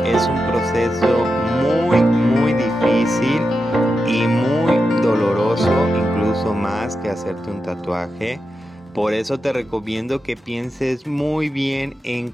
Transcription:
Already playing: F1 F2 F3 A3 C4 F4 A4 C5
0.13 F3 A3 F4 A4
0.36 F4
0.59 A4
0.80 F4
1.02 A3 C4 F4 C5
1.25 A4
1.47 F4
1.70 C4
1.91 A#1 A#2 A#3 D4 C5
2.13 D4
2.36 A#4
2.60 D4
2.81 F3 A#3 D4 C5
3.05 A#4
3.27 D4
3.51 C4
3.73 A#2 A#3 D4 C5
3.98 D4
4.20 A#4
4.44 D4
4.66 F3 A#3 D4 C5
4.91 A#4
5.15 D4
5.39 C4
5.57 F3 A3
5.63 F2 C4 F4 C5
5.68 F4 A4

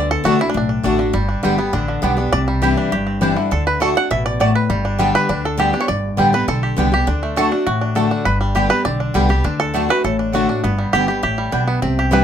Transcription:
Already playing: D2 D3 D5
0.11 A4
0.24 C2 D3 A3 D4 F#4 D5 A5
0.39 D4 E4 F#4
0.50 D4
0.54 B1 A2 D4
0.69 D4
0.83 A1 D3 A3 D4 F#4 D5 A5
0.98 D3 D4 F#4
1.13 G1 G2 G3
1.29 D4
1.43 G1 D3 G3 B3 G4 D5 G5
1.58 B3 G4
1.73 A1 D3 D4
1.88 D3
2.02 B1 D3 G3 B3 G4 D5 G5
2.17 B3 D4 G4
2.33 C2 C3 D5
2.48 G3
2.62 E3 G3 C4 D4 E4 G4 D5 G5
2.77 D4
2.92 G1 G2 G4
3.07 C4
3.21 E3 G3 C4 D4 E4 D5 G5
3.36 D3 D4 E4
3.51 D2 D3 A4
3.67 B4
3.80 D3 A3 D4 F#4 A4 D5 A5
3.95 D4 F#4 F#5
4.11 A1 B2 E5
4.26 D5
4.40 A2 A3 F#4 D5 A5
4.55 B4
4.70 G1 G2 G3
4.85 D4
4.98 D3 G3 B3 G4 D5 A5
5.15 B4
5.29 D2 D3 D4
5.45 A4
5.57 D3 G3 B3 G4 D5 A5
5.73 B3 D4 G4
5.80 C#5
5.88 G1 G2 D5
6.17 A1 D3 G3 B3 G4 D5 G5
6.33 B3 G4 B4
6.48 B1 D3 A4
6.63 G4
6.76 C2 D3 G3 B3 D4 G4 D5 G5
6.92 B3 G4
7.07 D2 D3 D4
7.23 A3
7.36 D3 A3 D4 F#4 A4 D5 A5
7.51 D4 F#4
7.67 A1 A2 F#4
7.81 D4
7.95 D3 A3 D4 F#4 A4 D5 A5
8.11 D4
8.25 G1 G2 B4
8.41 G3
8.55 D3 G3 B3 G4 D5 G5
8.69 B3 G4 B4
8.85 B1 D3 D5
9.00 D4
9.14 C2 D3 G3 B3 G4 D5 G5
9.29 B3 G4
9.44 D2 D3 D4
9.60 A4
9.74 D3 A3 D4 F#4 D5 A5
9.89 D4 F#4 B4
10.04 A1 A2 A4
10.19 D4
10.33 D3 A3 D4 F#4 D5 A5
10.49 D4 F#4
10.64 G1 G2 B3
10.78 G3
10.93 G1 D3 G3 B3 G4 D5 G5
11.08 B3 G4
11.23 A1 A2 G4
11.38 G3
11.52 B1 B2 B3 D4 G4 D5 G5
11.68 B3
11.82 C2 C3 C4
11.99 G4
12.11 E3 G3 C4 D4 E4 B4 D5 G5

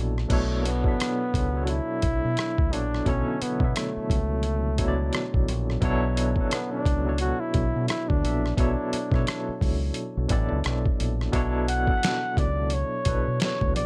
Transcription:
Already playing: A#1 B2 F#3 C#4 D4 E4 A4 C#5 D5
0.18 cross-stick
0.29 B1 B2 F#3 A3 D4 E4 A4, kick, closed hi-hat, crash
0.33 C#5
0.61 A#3
0.65 B3, closed hi-hat
0.84 B2 F#3 D4 E4 A4, kick
0.88 E5
1.00 cross-stick, closed hi-hat
1.34 C#2, kick, closed hi-hat
1.53 B2 F#3 D4 E4 A4
1.57 C#5
1.64 F#4, closed hi-hat
1.70 E4
2.02 B1, kick, closed hi-hat
2.25 B2
2.37 cross-stick, closed hi-hat
2.58 D2, kick
2.70 A#1 F#3 B3 D4 E4 A4, closed hi-hat
2.74 C#5
2.94 cross-stick
3.04 B1 B2 D3 F#3 C#4 E4 A4, kick, closed hi-hat
3.09 C#5
3.42 B3, muted fingered electric bass stroke, closed hi-hat
3.60 B2 F#3 D4 E4 A4, kick
3.64 E5
3.76 A3, cross-stick, closed hi-hat
3.97 muted fingered electric bass stroke
4.10 C#2, kick, closed hi-hat
4.43 closed hi-hat
4.77 B2 F#3 D4 E4 A4, kick, closed hi-hat
4.81 C#5
4.88 D5
5.13 cross-stick, closed hi-hat
5.34 B1, kick
5.48 A#1, closed hi-hat
5.70 cross-stick
5.81 B1 B2 F#3 D4 E4 A4, kick, closed hi-hat
5.85 C#5
6.17 closed hi-hat
6.36 B2 F#3 C#4 E4, kick
6.40 A4 B4
6.45 D4
6.51 B3, cross-stick, closed hi-hat
6.72 D4
6.86 C#2, kick, closed hi-hat
7.05 B2 F#3 D4 E4 A4
7.09 C#5
7.18 F#4, closed hi-hat
7.40 E4
7.54 B1, kick, closed hi-hat
7.76 B2
7.88 E4, cross-stick, closed hi-hat
8.08 D2 D4, kick
8.22 A#1 F#3 B3 D4 E4 A4, closed hi-hat
8.26 E5
8.46 cross-stick
8.56 B1 B2 F#3 D4 E4 A4, kick, closed hi-hat
8.60 C#5
8.93 muted fingered electric bass stroke, closed hi-hat
9.12 B2 F#3 C#4 E4 A4, kick, cross-stick
9.16 D4 C#5
9.27 cross-stick, closed hi-hat
9.49 muted fingered electric bass stroke
9.61 C#2, kick, open hi-hat
9.94 closed hi-hat
10.17 B1
10.28 A1 B2 F#3 D4 E4 A4, kick, closed hi-hat
10.32 D5
10.52 C#2
10.64 B1, cross-stick, closed hi-hat
10.86 kick
11.00 A#1, closed hi-hat
11.21 cross-stick
11.32 B1 B2 F#3 D4 E4 A4, kick, closed hi-hat
11.36 C#5
11.68 F#5, closed hi-hat
11.87 B2 F#3 D4 E4 A4, kick
11.91 D5
11.97 E5
12.03 snare, closed hi-hat
12.37 C#2 D5, kick, closed hi-hat
12.70 C#5, closed hi-hat
13.04 B1 B2 F#3 D4 E4 A4, kick, closed hi-hat
13.08 B4
13.28 B2
13.40 C#5, snare, closed hi-hat
13.61 D2, kick
13.76 A#1 D5, closed hi-hat

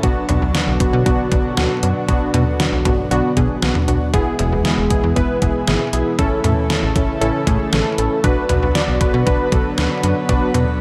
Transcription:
0.03 B1 B2 D3 F#3 B3 D4 F#4, kick, closed hi-hat
0.29 B1 B3 D4 F#4, closed hi-hat, mid tom
0.42 B1
0.55 B3 D4 F#4, snare, closed hi-hat
0.68 B1
0.80 B3 D4 F#4, kick, closed hi-hat
0.93 B2
1.06 B1 B3 D4 F#4, kick, closed hi-hat
1.32 B1 B3 D4 F#4, kick, closed hi-hat
1.57 D2 B3 D4 F#4, snare, closed hi-hat
1.83 F#2 B3 D4 F#4, closed hi-hat
2.08 B1 B3 D4 F#4, kick, closed hi-hat
2.34 B2 B3 D4 F#4, closed hi-hat, mid tom
2.60 B3 D4 F#4, snare, closed hi-hat
2.73 B1
2.85 B1 B3 D4 F#4, kick, closed hi-hat, mid tom
3.11 B1 B3 D4 F#4, closed hi-hat
3.37 B2 B3 D4 G#4, kick, closed hi-hat
3.62 B1 B3 D4 F#4, snare, closed hi-hat
3.75 mid tom
3.88 B1 B3 D4 F#4, closed hi-hat
4.14 E1 E3 G#3 B3 E4 G#4, kick, closed hi-hat
4.39 E1 B3 E4 G#4, closed hi-hat, mid tom
4.52 E1
4.65 B3 E4 G#4, snare, closed hi-hat
4.78 E1
4.90 B3 E4 G#4, kick, closed hi-hat
5.03 E2
5.16 E1 B3 E4 B4, kick, closed hi-hat
5.42 E1 B3 E4 G#4, kick, closed hi-hat
5.67 G#1 B3 E4 G#4, snare, closed hi-hat
5.93 B1 B3 E4 G#4, closed hi-hat
6.19 A1 C#3 A3 C#4 E4 A4, kick, closed hi-hat
6.44 A2 C#4 E4 A4, closed hi-hat, mid tom
6.70 C#4 E4 A4, snare, closed hi-hat
6.83 A1
6.96 A1 C#4 E4 A4, kick, closed hi-hat
7.21 A1 C#4 E4 A4, closed hi-hat
7.47 A2 C#4 E4 G#4, kick, closed hi-hat
7.73 A1 C#4 E4 A4, snare, closed hi-hat
7.98 A1 C#4 E4 A4, closed hi-hat
8.24 B1 D3 F#3 B3 D4 F#4 B4, kick, closed hi-hat
8.49 B1 D4 F#4 B4, closed hi-hat, mid tom
8.62 B1
8.75 D4 F#4 D5, snare, closed hi-hat
8.88 B1
9.01 D4 F#4 B4, kick, closed hi-hat
9.14 B2
9.26 B1 D4 F#4 B4, kick, closed hi-hat
9.52 B1 D4 F#4 A4, kick, closed hi-hat
9.78 D2 D4 F#4 B4, snare, closed hi-hat
10.03 F#2 D4 F#4 B4, closed hi-hat
10.29 B1 D4 F#4 B4, kick, closed hi-hat
10.54 B2 D4 F#4 B4, closed hi-hat, mid tom

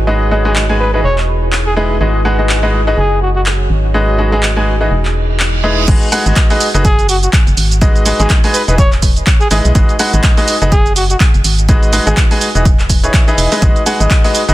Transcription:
Already playing: G#1 F#4 G#4
0.07 G#3 D#4 F#4 G#4 B4 D#5
0.31 G#3 D#4 F#4 G#4 B4 D#5
0.45 G#3 D#4 F#4 G#4 B4 D#5
0.56 clap
0.69 G#3 D#4 F#4 G#4 B4 G#5
0.80 B4
0.94 E3 D#4 F#4 G#4 B4 D#5
1.04 E1 C#5
1.18 clap
1.53 clap
1.66 G#4
1.76 G#3 D#4 E4 G#4 B4 D#5
2.01 G#1 G#3 D#4 F#4 G#4 B4 D#5
2.25 G#3 D#4 F#4 G#4 B4 F#5
2.39 G#3 D#4 F#4 G#4 B4 D#5
2.49 clap
2.63 G#3 D#4 F#4 G#4 B4 D#5
2.87 D#4 F#4 G#4 B4 D#5
2.97 F#1 F#4 G#4
3.06 C#5
3.21 F#4
3.36 F#4
3.46 clap
3.70 G#1 G#4
3.94 G#3 D#4 F#4 G#4 B4 D#5
4.18 G#3 D#4 F#4 G#4 B4 D#5
4.32 G#3 D#4 F#4 G#4 B4 D#5
4.43 clap
4.56 G#3 D#4 F#4 G#4 B4 G#5
4.81 E3 D#4 F#4 G#4 B4 D#5
4.91 E1, reverse cymbal
5.05 clap
5.40 clap
5.64 G#3 D#4 E4 G#4 B4 D#5
5.88 G#1 G#3 D#4 F#4 G#4 B4 D#5, kick, closed hi-hat, crash, shaker
6.02 closed hi-hat, shaker
6.12 G#3 D#4 F#4 G#4 B4 F#5, open hi-hat, shaker
6.26 G#1 G#3 D#4 F#4 G#4 B4 D#5, closed hi-hat, shaker
6.36 kick, clap, closed hi-hat, shaker
6.50 G#3 D#4 F#4 G#4 B4 D#5, open hi-hat, shaker
6.61 open hi-hat, shaker
6.74 F#1 D#4 F#4 G#4 B4 D#5, closed hi-hat, shaker
6.85 G#4, kick, closed hi-hat, shaker
6.99 closed hi-hat, shaker
7.09 F#4, open hi-hat, shaker
7.23 F#4, closed hi-hat, shaker
7.33 kick, clap, closed hi-hat, shaker
7.47 F#1, closed hi-hat, shaker
7.57 G#1, open hi-hat, shaker
7.71 closed hi-hat, shaker
7.81 G#3 D#4 F#4 G#4 B4 D#5, kick, closed hi-hat, shaker
7.95 closed hi-hat, shaker
8.06 G#3 D#4 F#4 G#4 B4 D#5, open hi-hat, shaker
8.20 G#1 G#3 D#4 F#4 G#4 B4 D#5, closed hi-hat, shaker
8.30 kick, clap, closed hi-hat, shaker
8.44 G#3 D#4 F#4 G#4 B4 G#5, open hi-hat, shaker
8.54 B4, open hi-hat, shaker
8.68 E1 E3 D#4 F#4 G#4 B4 D#5, closed hi-hat, shaker
8.78 C#5, kick, closed hi-hat, shaker
8.92 clap, closed hi-hat, shaker
9.02 kick, open hi-hat, shaker
9.16 closed hi-hat, shaker
9.27 kick, clap, closed hi-hat, shaker
9.41 G#4, closed hi-hat, shaker
9.51 G#1 G#3 D#4 E4 G#4 B4 D#5, open hi-hat, shaker
9.65 B1, closed hi-hat, shaker
9.75 G#1 G#3 D#4 F#4 G#4 B4 D#5, kick, closed hi-hat, shaker
9.89 closed hi-hat, shaker
9.99 G#3 D#4 F#4 G#4 B4 F#5, open hi-hat, shaker
10.13 G#1 G#3 D#4 F#4 G#4 B4 D#5, closed hi-hat, shaker
10.24 kick, clap, closed hi-hat, shaker
10.37 G#3 D#4 F#4 G#4 B4 D#5, open hi-hat, shaker
10.48 open hi-hat, shaker
10.62 F#1 D#4 F#4 G#4 B4 D#5, closed hi-hat, shaker
10.72 G#4, kick, closed hi-hat, shaker
10.86 closed hi-hat, shaker
10.96 F#4, open hi-hat, shaker
11.10 F#4, closed hi-hat, shaker
11.20 kick, clap, closed hi-hat, shaker
11.34 F#1, closed hi-hat, shaker
11.44 G#1, open hi-hat, shaker
11.58 closed hi-hat, shaker
11.69 G#3 D#4 F#4 G#4 B4 D#5, kick, closed hi-hat, shaker
11.83 closed hi-hat, shaker
11.93 G#3 D#4 F#4 G#4 B4 D#5, open hi-hat, shaker
12.07 G#1 G#3 D#4 F#4 G#4 B4 D#5, shaker
12.17 kick, clap, closed hi-hat, shaker
12.31 G#3 D#4 F#4 G#4 B4 G#5, open hi-hat, shaker
12.41 open hi-hat, shaker
12.55 E1 E3 D#4 F#4 G#4 B4 D#5, closed hi-hat, shaker
12.65 kick, closed hi-hat, shaker
12.79 clap, closed hi-hat, shaker
12.90 kick, open hi-hat, shaker
13.03 E3 D#4 E4 G#4 B4 C#5, closed hi-hat, shaker
13.14 kick, clap, closed hi-hat, shaker
13.28 E3 D#4 E4 G#4 B4 D#5, closed hi-hat, shaker
13.38 E1, open hi-hat, shaker
13.52 G#3 D#4 E4 G#4 B4 D#5, open hi-hat, shaker
13.62 G#1 G#3 D#4 F#4 G#4 B4 D#5, kick, closed hi-hat, shaker
13.76 closed hi-hat, shaker
13.86 G#3 D#4 F#4 G#4 B4 F#5, open hi-hat, shaker
14.00 G#1 G#3 D#4 F#4 G#4 B4 D#5, closed hi-hat, shaker
14.11 kick, clap, closed hi-hat, shaker
14.24 G#3 D#4 F#4 G#4 B4 D#5, open hi-hat, shaker
14.35 open hi-hat, shaker
14.48 F#1 D#4 F#4 G#4 B4 D#5, closed hi-hat, shaker

